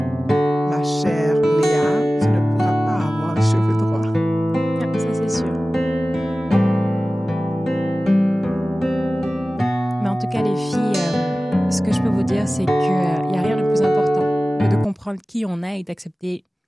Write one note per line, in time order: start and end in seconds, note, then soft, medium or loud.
0.00 0.24 F#2 medium
0.00 0.28 C3 medium
0.00 0.28 D3 medium
0.00 0.24 B3 medium
0.00 0.29 D4 soft
0.00 0.28 F#4 medium
0.29 3.37 D3 medium
0.29 1.43 F#4 medium
1.06 4.56 A3 medium
1.43 1.63 E4 medium
1.63 2.58 F#4 medium
1.82 3.32 D4 medium
2.21 3.35 A2 medium
2.59 2.98 F#4 medium
3.00 3.35 E4 medium
3.36 5.32 A2 medium
3.36 6.11 E4 medium
4.15 6.46 E3 medium
4.54 5.72 C4 medium
4.94 6.46 A3 medium
5.34 6.52 E2 medium
5.74 6.47 C4 medium
6.14 6.53 E4 soft
6.51 8.44 A2 medium
6.51 7.27 E3 medium
6.51 8.05 G3 medium
6.51 7.65 C4 soft
6.51 9.22 G4 medium
7.28 9.55 E3 medium
7.66 8.80 C4 soft
8.06 9.60 G3 soft
8.43 9.59 E2 medium
8.81 9.54 C4 soft
9.23 9.56 G4 medium
9.59 10.36 B2 medium
9.59 12.62 F#4 medium
10.35 12.66 D3 medium
10.73 10.94 B3 medium
10.94 12.67 D4 soft
11.13 12.62 B3 medium
11.52 12.62 F#2 medium
11.91 12.28 B2 medium
12.29 12.67 C3 medium
12.67 14.85 D3 medium
12.67 13.82 F#4 medium
13.44 14.85 A3 soft
13.84 14.85 F#4 medium
14.20 14.85 D4 soft
14.60 14.85 A2 medium